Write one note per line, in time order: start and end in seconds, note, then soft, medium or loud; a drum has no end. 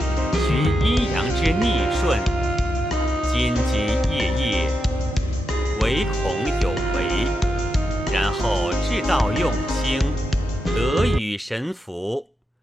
0.00 0.24 C2 loud
0.00 0.61 C3 medium
0.00 1.48 G3 soft
0.00 0.16 C4 medium
0.00 1.48 C4 medium
0.00 0.17 D#4 medium
0.00 0.33 D#4 medium
0.00 0.17 G4 medium
0.00 0.50 A#4 medium
0.00 closed hi-hat medium
0.16 0.38 C4 medium
0.16 0.39 D#4 medium
0.16 0.39 G4 medium
0.16 0.39 C5 medium
0.16 closed hi-hat medium
0.32 0.56 C2 loud
0.32 0.63 G#4 loud
0.32 snare medium
0.32 tambourine loud
0.48 0.82 C4 medium
0.48 0.82 D#4 medium
0.48 0.82 G4 medium
0.48 0.82 A#4 medium
0.48 high tom medium
0.65 0.88 C2 loud
0.65 1.00 G#4 loud
0.65 mid tom medium
0.81 floor tom medium
0.97 1.20 C2 loud
0.97 1.90 C3 medium
0.97 1.52 D4 medium
0.97 1.52 D#4 medium
0.97 1.52 G4 medium
0.97 1.32 G4 loud
0.97 1.53 C5 medium
0.97 kick loud
0.97 crash medium
1.13 closed hi-hat medium
1.30 1.53 C2 medium
1.30 2.26 F4 loud
1.30 closed hi-hat medium
1.45 kick medium
1.45 closed hi-hat soft
1.62 1.85 C2 loud
1.62 cross-stick loud
1.62 closed hi-hat medium
1.77 1.89 D4 medium
1.77 1.89 D#4 medium
1.77 1.89 G4 medium
1.77 1.89 C5 medium
1.77 closed hi-hat soft
1.93 2.17 C2 loud
1.93 2.82 D4 medium
1.93 2.82 D#4 medium
1.93 2.82 G4 medium
1.93 2.82 C5 medium
1.93 closed hi-hat medium
2.10 closed hi-hat soft
2.26 2.50 C2 loud
2.26 2.87 F4 loud
2.26 kick medium
2.26 closed hi-hat medium
2.43 closed hi-hat medium
2.58 2.82 C2 loud
2.58 kick medium
2.58 closed hi-hat medium
2.75 closed hi-hat medium
2.91 3.14 C2 medium
2.91 3.58 D#4 medium
2.91 cross-stick loud
2.91 closed hi-hat medium
3.08 closed hi-hat soft
3.23 3.46 C2 loud
3.23 closed hi-hat medium
3.39 closed hi-hat soft
3.55 3.79 C2 loud
3.55 4.48 C3 medium
3.55 4.20 C4 medium
3.55 3.77 D4 medium
3.55 3.77 D#4 medium
3.55 3.78 G4 medium
3.55 3.78 C5 medium
3.55 closed hi-hat medium
3.72 closed hi-hat soft
3.87 4.11 C2 loud
3.87 4.31 D4 medium
3.87 4.32 D#4 medium
3.87 4.32 G4 medium
3.87 4.32 D5 medium
3.87 closed hi-hat medium
4.04 kick medium
4.04 closed hi-hat soft
4.20 4.44 C2 medium
4.20 5.18 C4 medium
4.20 cross-stick loud
4.20 closed hi-hat medium
4.36 closed hi-hat soft
4.52 4.76 C2 medium
4.52 5.40 D4 medium
4.52 5.40 D#4 medium
4.52 5.40 G4 medium
4.52 5.41 C5 medium
4.52 closed hi-hat medium
4.68 closed hi-hat soft
4.84 5.08 C2 loud
4.84 kick medium
4.84 closed hi-hat medium
5.01 closed hi-hat medium
5.16 5.40 C2 loud
5.16 kick medium
5.16 closed hi-hat medium
5.33 closed hi-hat medium
5.49 5.72 C2 loud
5.49 5.84 G#4 medium
5.49 cross-stick loud
5.49 closed hi-hat medium
5.65 closed hi-hat soft
5.81 6.28 G#1 medium
5.81 6.74 G#2 medium
5.81 6.72 G#3 medium
5.81 6.71 C4 medium
5.81 6.72 D#4 medium
5.81 6.48 G4 loud
5.81 6.72 C5 medium
5.81 kick loud
5.81 closed hi-hat medium
5.97 closed hi-hat soft
6.13 closed hi-hat medium
6.29 closed hi-hat soft
6.45 6.69 G#1 medium
6.45 7.42 F4 loud
6.45 closed hi-hat medium
6.61 kick medium
6.61 closed hi-hat soft
6.77 7.01 G#1 medium
6.77 cross-stick loud
6.77 closed hi-hat medium
6.93 7.05 C4 medium
6.93 7.05 D#4 medium
6.93 7.05 G#4 medium
6.93 7.05 C5 medium
6.93 closed hi-hat soft
7.09 7.33 G#1 loud
7.09 7.98 C4 medium
7.09 7.98 D#4 medium
7.09 7.98 G#4 medium
7.09 7.98 C5 medium
7.09 closed hi-hat medium
7.26 closed hi-hat soft
7.42 7.66 G#1 medium
7.42 7.77 F4 medium
7.42 kick medium
7.42 closed hi-hat medium
7.59 closed hi-hat medium
7.74 7.98 G#1 loud
7.74 8.10 D#4 medium
7.74 kick medium
7.74 closed hi-hat medium
7.91 closed hi-hat soft
8.07 8.30 G#1 loud
8.07 8.43 G4 medium
8.07 cross-stick loud
8.07 closed hi-hat medium
8.23 closed hi-hat soft
8.39 8.63 G#1 medium
8.39 9.32 G#2 medium
8.39 8.72 F4 medium
8.39 closed hi-hat medium
8.55 closed hi-hat soft
8.71 8.95 G#1 loud
8.71 8.93 C4 medium
8.71 8.93 D#4 medium
8.71 9.97 D#4 medium
8.71 8.93 G#4 medium
8.71 8.94 C5 medium
8.71 closed hi-hat medium
8.88 closed hi-hat soft
9.03 9.27 G#1 loud
9.03 9.47 C4 medium
9.03 9.48 D#4 medium
9.03 9.48 G#4 medium
9.03 9.48 C5 medium
9.03 closed hi-hat medium
9.20 kick medium
9.20 closed hi-hat soft
9.36 9.60 G#1 loud
9.36 cross-stick loud
9.36 closed hi-hat medium
9.52 closed hi-hat soft
9.68 9.92 G#1 medium
9.68 10.56 C4 medium
9.68 10.56 D#4 medium
9.68 10.57 G#4 medium
9.68 9.75 A#4 medium
9.68 closed hi-hat medium
9.75 10.60 C5 medium
9.84 closed hi-hat soft
10.00 10.24 G#1 loud
10.00 kick medium
10.00 closed hi-hat medium
10.17 closed hi-hat medium
10.33 10.56 G#1 loud
10.33 kick medium
10.33 closed hi-hat medium
10.49 closed hi-hat medium
10.65 10.88 G#1 loud
10.65 11.18 G#4 medium
10.65 snare medium
10.97 11.18 G#1 medium
10.97 mid tom medium
11.14 floor tom medium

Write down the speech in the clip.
循阴阳之逆顺，兢兢业业。唯恐有为，然后至道用星，得与神符，